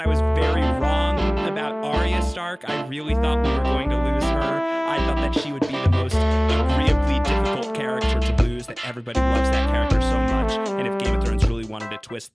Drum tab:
CC |------------------------------------------------|------------------------------------------------|x-----------------------------------------------|------------------------------------------------|
HH |------------------------------------------------|------------------------------------------------|---x--x-----x--x--x--x--x-----x--x--x--x--x-----|x--x--x-----x--x--x--x--x-----x--x--x--x--x-----|
SD |------------------------------------------------|------------------------------------o---o-------|------------r-----------------------r-----------|---r--------r-----------------------r-----------|
FT |------------------------------------------------|--------------------------------------------o---|------------------------------------------------|------------------------------------------------|
BD |------------------------------------------------|------------------------------------------------|------------o-----------------------o-----------|------------o-----------------------o-----------|